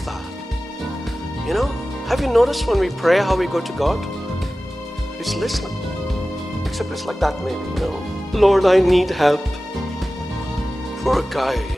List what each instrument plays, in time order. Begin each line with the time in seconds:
Already playing: double bass F2, french horn section C3 G3 A#3 D#4, tine electric piano G3 A#3 C4 D#4 A#4, string section A#4 A#5
0.10 muted clean electric guitar stroke, closed hi-hat
0.24 closed hi-hat, tambourine
0.38 muted clean electric guitar stroke, snare, closed hi-hat
0.51 kick, closed hi-hat, tambourine
0.67 muted clean electric guitar stroke
0.79 double bass D#2, tine electric piano G3 A#3 C4 D#4 A#4, clean electric guitar A#3 D#4 G4 C5, closed hi-hat, tambourine
0.94 muted clean electric guitar stroke, closed hi-hat
1.07 muted clean electric guitar stroke, kick, snare, clap, tambourine
1.22 double bass D#2, muted clean electric guitar stroke, closed hi-hat
1.34 double bass A#1, clean electric guitar A#3 D#4 G4, open hi-hat, tambourine
1.38 clean electric guitar C5
1.48 double bass B1, clean electric guitar D#4 G4 D#5, closed hi-hat
1.52 clean electric guitar A#3
1.62 double bass C2, tine electric piano G3 A#3 C4 D#4 A#4, clean electric guitar A#3 D#4 G4 C5, kick, closed hi-hat
1.78 closed hi-hat
1.90 clean electric guitar A#3 D#4 G4 C5, closed hi-hat, tambourine
2.05 double bass C2, clean electric guitar A#3 D#4 G4 C5, closed hi-hat
2.17 double bass C2, kick, snare, clap, tambourine
2.34 muted clean electric guitar stroke, closed hi-hat
2.46 closed hi-hat, tambourine
2.61 muted clean electric guitar stroke, kick, closed hi-hat
2.74 muted clean electric guitar stroke, kick, closed hi-hat, tambourine
2.90 double bass C3, muted clean electric guitar stroke, closed hi-hat
3.02 tine electric piano G3 A#3 C4 D#4 A4 C5, clean electric guitar A#3 D#4 G4 C5, closed hi-hat, tambourine
3.10 tine electric piano A#4
3.17 double bass C3, clean electric guitar A#3 D#4 G4 C5, closed hi-hat
3.30 tine electric piano D#5, muted clean electric guitar stroke, kick, snare, clap, tambourine
3.46 double bass C3, clean electric guitar A#3 D#4 G4 C5
3.57 clean electric guitar A#3 D#4 G4 C5, tine electric piano F5, open hi-hat, tambourine
3.72 double bass E1, muted clean electric guitar stroke, closed hi-hat
3.85 double bass F1, french horn section F3 G#3, tine electric piano F3 G#3 C4 D#4 G#4, clean electric guitar G#3 D#4 F4 C5, string section C5 C6, kick, closed hi-hat, tambourine
4.02 closed hi-hat
4.13 clean electric guitar G#3 D#4 F4 D#5, closed hi-hat, tambourine
4.29 double bass F1, clean electric guitar G#3 D#4 F4 C5, closed hi-hat
4.42 double bass A#1, kick, snare, clap, tambourine
4.58 muted clean electric guitar stroke
4.70 closed hi-hat, tambourine
4.85 muted clean electric guitar stroke, closed hi-hat
4.98 kick, closed hi-hat, tambourine
5.13 muted clean electric guitar stroke, closed hi-hat
5.25 double bass G#1, tine electric piano F3 G#3 C4 D#4 G#4, clean electric guitar G#3 D#4 F4 C5, closed hi-hat, tambourine
5.41 muted clean electric guitar stroke, closed hi-hat
5.53 muted clean electric guitar stroke, kick, snare, clap, tambourine
5.69 double bass G#1, muted clean electric guitar stroke
5.82 double bass D#2, clean electric guitar G#3 D#4 F4 C5, open hi-hat, tambourine
5.96 double bass E1, clean electric guitar G#3 D#4 F4 D#5, closed hi-hat
6.09 double bass F1, tine electric piano F3 G#3 C4 D#4 G#4, clean electric guitar G#3 D#4 F4 C5, kick, closed hi-hat, tambourine
6.26 closed hi-hat
6.37 clean electric guitar G#3 D#4 F4 C5, closed hi-hat, tambourine
6.53 double bass F1, clean electric guitar G#3 D#4 F4 C5, closed hi-hat
6.65 double bass F1, kick, snare, clap, tambourine
6.81 muted clean electric guitar stroke, closed hi-hat
6.93 closed hi-hat, tambourine
7.08 muted clean electric guitar stroke, closed hi-hat
7.21 double bass F2, muted clean electric guitar stroke, kick, closed hi-hat, tambourine
7.36 double bass F2, muted clean electric guitar stroke, closed hi-hat
7.49 tine electric piano F3 G#3 C4 D#4 G#4, clean electric guitar G#3 D#4 F4 C5, closed hi-hat, tambourine
7.64 double bass D#2, clean electric guitar G#3 D#4 F4 C5, closed hi-hat
7.77 double bass F2, string section G#4 G#5, kick, snare, clap, tambourine
7.92 clean electric guitar G#3 D#4 F4 C5
8.04 double bass D#2, clean electric guitar G#3 D#4 F4 C5, open hi-hat
8.19 muted clean electric guitar stroke, closed hi-hat
8.33 double bass C2, french horn section C3 G3 A#3, tine electric piano G3 A#3 C4 D4 A#4, clean electric guitar A#3 D#4 G4 C5, string section A#4 A#5, kick, closed hi-hat
8.42 tine electric piano D#4
8.61 clean electric guitar A#3 D#4 G4 D#5, closed hi-hat, tambourine
8.76 double bass C2, clean electric guitar A#3 D#4 G4 C5, closed hi-hat
8.89 double bass F2, kick, snare, clap, tambourine
9.05 muted clean electric guitar stroke
9.18 closed hi-hat, tambourine
9.32 muted clean electric guitar stroke, snare, closed hi-hat
9.45 kick, closed hi-hat, tambourine
9.60 muted clean electric guitar stroke, closed hi-hat
9.73 double bass D#2, tine electric piano G3 A#3 C4 D#4 A#4, clean electric guitar A#3 D#4 G4 C5, closed hi-hat, tambourine
9.89 muted clean electric guitar stroke, closed hi-hat
10.02 muted clean electric guitar stroke, kick, snare, clap, tambourine
10.17 double bass D#2, muted clean electric guitar stroke, closed hi-hat
10.30 double bass A#1, clean electric guitar A#3 D#4 G4 C5, open hi-hat
10.44 double bass B1, clean electric guitar A#3 D#4 G4 D#5, closed hi-hat
10.57 double bass C2, tine electric piano G3 A#3 C4 D#4 A#4, clean electric guitar A#3 D#4 G4 C5, kick, closed hi-hat
10.73 closed hi-hat
10.85 clean electric guitar A#3 D#4 G4 C5, closed hi-hat, tambourine
10.99 double bass C2, clean electric guitar A#3 D#4 G4 C5, closed hi-hat
11.13 double bass C2, muted clean electric guitar stroke, kick, snare, clap, tambourine
11.29 muted clean electric guitar stroke, closed hi-hat
11.41 closed hi-hat, tambourine
11.56 muted clean electric guitar stroke, kick, closed hi-hat
11.69 double bass C3, muted clean electric guitar stroke, kick, closed hi-hat, tambourine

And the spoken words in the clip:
that. You know, have you noticed when we pray how we go to God? He's listening. Except it's like that, maybe, you know. Lord, I need help. Poor guy,